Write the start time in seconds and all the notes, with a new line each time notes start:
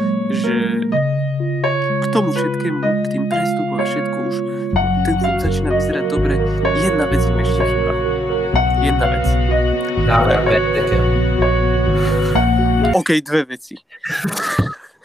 Already playing: A#2 F#3 A#3 C#4 C#5
0.00 G#3
0.44 A#3 A#4
0.92 C#3 D#5
1.40 F4
1.64 C#5
1.90 G#3
2.36 F4 B4
2.83 G#3 D#5
3.31 F4 F5
3.79 B3 C#5
4.26 F4
4.73 F#1 C#3 F#3 A#3 F#4 F#5
4.97 C#4
5.21 F#4 F5
5.44 F#1 A#4
5.68 F#4 D#5
5.93 A#4
6.16 G#1 F#4
6.40 A#4
6.63 C#4 C#5
6.87 A#4
7.11 A#1 F#4
7.35 A#4
7.58 F#4 C#5
7.82 A#4
8.06 F#4
8.30 A#4
8.53 B1 B3 F#5
8.77 F#4
9.01 B4 F5
9.25 B1 B3
9.49 F#4 D#5
9.73 B3
9.96 G#1 F#4
10.20 B4
10.43 F#4 C#5
10.67 B4
10.91 A#1 F#4
11.15 B3
11.38 A#1 F#4 C#5
11.63 B3
11.87 G#1 F#4
12.11 B4
12.35 A#1 G#3 A#3 F#5
12.59 F#4
12.82 G#4 F5